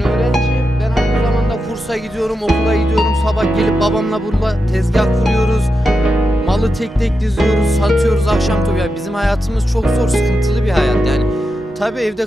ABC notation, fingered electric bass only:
X:1
M:4/4
L:1/16
Q:"Swing 16ths" 1/4=98
K:C#dor
V:1 name="Fingered electric bass" clef=bass
B,,,6 G,,,4 z6 | C,,6 F,,,4 z2 F,,,2 A,,,2 | B,,,6 G,,,4 F,,,2 z G,,, B,,,2 | C,,6 F,,,4 z2 F,,,2 A,,,2 |
B,,,6 G,,,4 z6 |]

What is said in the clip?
öğrenciyim. Ben aynı zamanda kursa gidiyorum, okula gidiyorum. Sabah gelip babamla burada tezgah kuruyoruz. Malı tek tek diziyoruz, satıyoruz akşam tabii. Ya bizim hayatımız çok zor, sıkıntılı bir hayat. Yani tabii evde